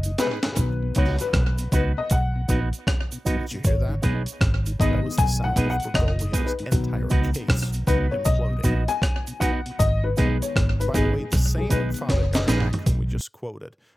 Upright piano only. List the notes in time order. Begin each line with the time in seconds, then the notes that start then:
Already playing: D#3 G#3 B3 D#5
0.19 B4
0.57 D#3 F#3 B3
0.97 C#5
1.21 B4
1.74 B4
1.98 D#5
2.12 F#5
3.66 C#5
4.79 D#3 G#3 B3 D#5
5.18 G#5
5.44 F#5
5.70 F#5
5.95 D#5
6.46 B4
6.71 D#3 F#3 B3
7.87 B4
8.11 C#5
8.25 D#5
8.88 G#5
9.40 F#5
9.79 D#5
10.04 B4
10.17 D#3 G#3 B3
10.42 C#5
10.80 B4
10.95 G#4
11.58 G#4
11.70 D#3 G#3 B3 B4
12.10 C#5
12.35 D#5